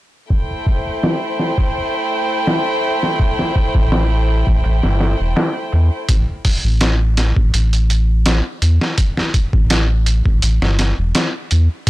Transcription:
0.30 violin section A3 E4 C5 G5, kick, closed hi-hat
0.67 kick, open hi-hat
1.03 snare, closed hi-hat
1.39 snare, closed hi-hat
1.58 kick
1.75 closed hi-hat
1.93 closed hi-hat
2.10 closed hi-hat
2.47 snare, closed hi-hat
2.83 closed hi-hat
3.03 snare
3.20 kick, closed hi-hat
3.39 snare
3.56 kick, closed hi-hat
3.75 analog synth bass A1, kick
3.92 snare, closed hi-hat
4.28 closed hi-hat
4.47 analog synth bass A1, kick
4.64 analog synth bass A1, closed hi-hat
4.83 analog synth bass G1, snare
5.00 snare, closed hi-hat
5.20 analog synth bass E1
5.36 snare, closed hi-hat
5.72 analog synth bass E2, closed hi-hat
6.09 analog synth bass A1, kick, closed hi-hat
6.45 kick, open hi-hat
6.64 analog synth bass A1
6.81 snare, closed hi-hat
7.17 snare, closed hi-hat
7.36 analog synth bass A1, kick
7.54 analog synth bass A1, closed hi-hat
7.73 closed hi-hat
7.90 closed hi-hat
8.26 snare, closed hi-hat
8.62 analog synth bass E2, closed hi-hat
8.81 snare
8.98 kick, closed hi-hat
9.17 snare
9.34 kick, closed hi-hat
9.53 analog synth bass A1, kick
9.70 snare, closed hi-hat
10.06 closed hi-hat
10.26 analog synth bass A1, kick
10.42 analog synth bass A1, closed hi-hat
10.62 analog synth bass G1, snare
10.79 snare, closed hi-hat
10.99 analog synth bass E1
11.15 snare, closed hi-hat
11.51 analog synth bass E2, closed hi-hat

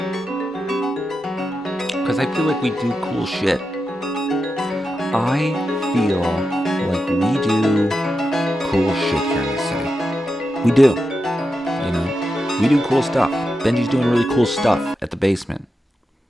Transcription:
Already playing: violin section C#4 G4
0.00 grand piano F#3, vibraphone G4, marimba C#5
0.13 marimba A4, violin C#6
0.27 grand piano B3, vibraphone C#4, marimba B4
0.40 marimba A4
0.54 grand piano F#3, vibraphone G4, marimba F#5
0.67 grand piano B3, vibraphone C#4, marimba G4, violin C#6
0.82 violin section B3 F#4, violin F#5, marimba G#5
0.96 grand piano D#3, marimba G#4, vibraphone G#4
1.10 marimba B4, violin B5
1.24 grand piano F#3, vibraphone C#5, marimba F#5
1.37 grand piano C#3, vibraphone C#4, marimba C#5, violin F#5
1.52 marimba G#5
1.65 grand piano F#3, vibraphone G#4, marimba D#5
1.79 marimba B4, violin D#6
1.93 grand piano C#4, vibraphone C#4, marimba C#5
2.07 marimba B4
2.20 grand piano F#3, vibraphone G#4, marimba G#5
2.34 vibraphone C#4, grand piano C#4, marimba G#4, violin D#6
2.48 violin F#5, marimba G#5
2.62 grand piano D#3, vibraphone G#4, marimba G#4
2.76 marimba B4, violin B5
2.90 grand piano F#3, vibraphone C#5, marimba F#5
3.04 grand piano C#3, vibraphone C#4, marimba C#5, violin F#5
3.18 marimba G#5
3.32 grand piano F#3, vibraphone G#4, marimba D#5
3.45 marimba B4, violin D#6
3.59 vibraphone C#4, grand piano C#4, marimba C#5
3.74 marimba B4
3.87 grand piano F#3, vibraphone G#4, marimba G#5
4.01 vibraphone C#4, grand piano C#4, marimba G#4, violin D#6
4.15 violin section C#4 D#4, vibraphone C#4, marimba G#5, violin D#6
4.29 grand piano D#3, marimba G#4, violin F#5
4.43 vibraphone G#4, marimba B4
4.57 grand piano F#3, marimba F#5, violin B5
4.70 grand piano C#3, marimba C#5, vibraphone C#5
4.85 vibraphone C#4, violin F#5, marimba G#5
4.98 grand piano F#3, marimba D#5, violin G#5
5.12 vibraphone G#4, marimba B4
5.26 grand piano C#4, marimba C#5, violin D#6
5.39 vibraphone C#4, marimba B4
5.54 grand piano F#3, violin F#5, marimba G#5
5.68 grand piano C#4, marimba G#4, vibraphone G#4
5.82 vibraphone C#4, marimba G#5, violin D#6
5.96 grand piano D#3, marimba G#4, violin F#5
6.09 vibraphone G#4, marimba B4
6.23 grand piano F#3, marimba F#5, violin B5
6.36 grand piano C#3, marimba C#5, vibraphone C#5
6.50 vibraphone C#4, violin F#5, marimba G#5
6.65 grand piano F#3, marimba D#5, violin G#5
6.79 vibraphone G#4, marimba B4
6.93 grand piano C#4, marimba C#5, violin D#6
7.07 vibraphone C#4, marimba B4
7.21 grand piano F#3, violin F#5, marimba G#5
7.35 grand piano C#4, vibraphone G#4, marimba G#4
7.49 vibraphone C#4, violin section D#4 G#4, marimba G#5, violin D#6
7.62 grand piano D#3, marimba G#4, violin E5
7.76 vibraphone G#4, marimba B4
7.91 grand piano E3, marimba E5, violin B5
8.04 grand piano C#3, marimba C#5, vibraphone C#5
8.18 vibraphone C#4, violin E5, marimba G#5
8.32 grand piano E3, marimba D#5, violin G#5
8.46 vibraphone G#4, marimba B4
8.60 grand piano C#4, marimba C#5, violin D#6
8.73 vibraphone C#4, marimba B4
8.86 grand piano E3, violin E5, marimba G#5
9.01 grand piano C#4, marimba G#4, vibraphone G#4
9.14 vibraphone C#4, marimba G#5, violin D#6
9.29 grand piano D#3, marimba G#4, violin E5
9.43 vibraphone G#4, marimba B4
9.57 grand piano E3, marimba E5, violin B5
9.71 grand piano C#3, marimba C#5, vibraphone C#5
9.85 vibraphone C#4, violin E5, marimba G#5
9.98 grand piano E3, marimba D#5, violin G#5
10.12 vibraphone G#4, marimba B4
10.26 grand piano C#4, marimba C#5, violin D#6
10.40 vibraphone C#4, marimba B4
10.54 grand piano E3, violin E5, marimba G#5
10.69 grand piano C#4, marimba G#4, vibraphone G#4
10.82 vibraphone C#4, violin section E4 A4, marimba A5, violin D#6
10.96 grand piano D#3, marimba A4, violin E5
11.10 vibraphone F#4, marimba C#5
11.24 grand piano E3, marimba F#5, violin A5
11.38 grand piano C#3, vibraphone C#5, marimba D#5
11.52 vibraphone C#4, violin E5, marimba A5
11.65 grand piano E3, marimba E5, violin F#5
11.79 vibraphone F#4, marimba C#5
11.92 grand piano C#4, marimba D#5, violin D#6
12.07 vibraphone C#4, marimba C#5
12.20 grand piano E3, violin E5, marimba A5
12.35 grand piano C#4, vibraphone F#4, marimba A4
12.48 vibraphone C#4, marimba A5, violin D#6
12.63 grand piano D#3, marimba A4, violin E5
12.76 vibraphone F#4, marimba C#5
12.91 grand piano E3, marimba F#5, violin A5
13.05 grand piano C#3, vibraphone C#5, marimba D#5
13.18 vibraphone C#4, violin E5, marimba A5
13.32 grand piano E3, marimba E5, violin F#5
13.46 vibraphone F#4, marimba C#5
13.60 grand piano C#4, marimba D#5, violin D#6
13.73 vibraphone C#4, marimba C#5
13.87 grand piano E3, violin E5, marimba A5
14.02 grand piano C#4, vibraphone F#4, marimba A4
14.15 vibraphone C#4, violin section D#4 B4, marimba B5, violin G#6
14.29 grand piano D#3, marimba G#4, violin G#5
14.43 marimba B4, vibraphone B4
14.56 grand piano G#3, marimba G#5, violin C#6
14.71 grand piano C#3, marimba C#5, vibraphone D#5
14.85 vibraphone C#4, violin G#5, marimba B5

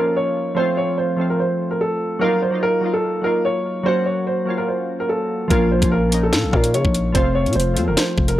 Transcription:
Already playing: synth keys F3 A#3 C#4 D#4, upright piano A#4
0.00 synth keys F4
0.16 upright piano C#5
0.55 synth keys F3 A3 C4, upright piano C5
0.59 synth keys F4
0.77 upright piano C#5
0.98 upright piano C5
1.16 synth keys F3 A3 C4
1.21 synth keys F4
1.30 upright piano A#4
1.40 upright piano C5
1.71 upright piano A#4
1.81 upright piano A4
2.19 synth keys F#3 A#3 D#4, upright piano A#4
2.24 synth keys F4
2.42 upright piano C5
2.51 synth keys F#3 A#3 D#4
2.55 synth keys F4
2.63 upright piano A#4
2.81 synth keys F#3 A#3 D#4
2.86 synth keys F4
2.94 upright piano A4
3.22 synth keys F#3 A#3 D#4, upright piano A#4
3.26 synth keys F4
3.45 upright piano C#5
3.83 synth keys F#3 A#3 C#4, upright piano C5
3.88 synth keys F#4
4.06 upright piano C#5
4.27 upright piano C5
4.45 synth keys F#3 A#3 C#4
4.50 synth keys F4
4.58 upright piano A#4
4.68 upright piano C5
5.00 upright piano A#4
5.09 upright piano A4
5.48 808-style bass A#1, synth keys F3 A#3 C#4, upright piano A#4, kick, closed hi-hat
5.53 synth keys F4
5.71 upright piano C5
5.80 808-style bass A#1, synth keys F3 A#3 C#4, kick, closed hi-hat
5.84 synth keys F4
5.92 upright piano A#4
6.09 synth keys F3 A#3 C#4, closed hi-hat
6.14 synth keys D#4
6.23 upright piano A4
6.33 808-style bass A#2, snare, closed hi-hat
6.44 808-style bass A#1
6.51 808-style bass A#2, synth keys F3 A#3 C#4, upright piano A#4, kick
6.56 synth keys F4
6.64 closed hi-hat
6.74 808-style bass C#3, upright piano C#5, closed hi-hat
6.85 808-style bass A#1, kick
6.94 closed hi-hat
7.12 808-style bass F1, synth keys F3 A3 C4, upright piano C5, kick, closed hi-hat
7.17 synth keys F4
7.35 upright piano C#5
7.46 808-style bass C3, closed hi-hat
7.53 808-style bass F1, upright piano C5, closed hi-hat
7.60 closed hi-hat
7.74 808-style bass F2, synth keys F3 A3 C4, closed hi-hat
7.79 synth keys F4
7.87 808-style bass F1, upright piano A#4
7.97 upright piano C5, snare, closed hi-hat
8.18 808-style bass F1, kick
8.28 upright piano A#4, closed hi-hat

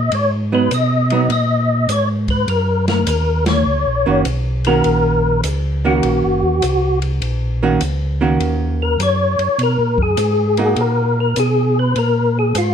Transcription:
Already playing: tonewheel organ A#2 D#5
0.12 tonewheel organ G#2 C#5, ride
0.52 hollow-body jazz guitar F#3 B3 D#4, tonewheel organ B4
0.71 tonewheel organ B2 D#5, hi-hat pedal, ride
1.10 hollow-body jazz guitar F#3 B3 D#4, ride
1.29 tonewheel organ A#2 D#5, ride
1.88 tonewheel organ G#2 C#5, hi-hat pedal, ride
2.28 tonewheel organ B4, kick, ride
2.48 tonewheel organ F#2 A#4, ride
2.88 tonewheel organ A#4, snare, ride
3.07 tonewheel organ D#2 A#4, hi-hat pedal, ride
3.46 tonewheel organ C#5, snare, ride
3.66 tonewheel organ C#2
3.86 tonewheel organ A#1
4.06 tonewheel organ F#1, hollow-body jazz guitar D#3 A#3 C#4 F#4
4.25 tonewheel organ B1, hi-hat pedal, ride
4.65 hollow-body jazz guitar D#3 A#3 C#4 F#4, tonewheel organ A#4, ride
4.84 tonewheel organ A#1, ride
5.44 tonewheel organ C#2, hi-hat pedal, ride
5.85 hollow-body jazz guitar D#3 A#3 C#4 F#4, tonewheel organ F#4
6.03 tonewheel organ A#1, ride
6.24 tonewheel organ F#1
6.43 tonewheel organ D#2
6.62 tonewheel organ C2, hi-hat pedal, ride
7.02 ride
7.22 tonewheel organ A#1, ride
7.63 hollow-body jazz guitar D#3 A#3 C#4 F#4
7.81 tonewheel organ C#2, hi-hat pedal, ride
8.21 hollow-body jazz guitar D#3 A#3 C#4 F#4
8.39 tonewheel organ D#2, ride
8.82 tonewheel organ A#4
8.99 tonewheel organ F#2 C#5, hi-hat pedal, ride
9.39 tonewheel organ F#2, ride
9.58 tonewheel organ B2, ride
9.63 tonewheel organ A#4
9.78 tonewheel organ A#2
9.98 tonewheel organ F#2, kick
10.02 tonewheel organ G#4
10.17 tonewheel organ G#2, hi-hat pedal, ride
10.57 hollow-body jazz guitar A#3 D#4 F#4, ride
10.76 tonewheel organ A#2, ride
10.81 tonewheel organ A#4
11.20 tonewheel organ A#4
11.36 tonewheel organ B2 G#4, hi-hat pedal, ride
11.79 tonewheel organ B4
11.96 tonewheel organ A#2 A#4, ride
12.39 tonewheel organ G#4
12.55 tonewheel organ G#2 F4, hi-hat pedal, ride

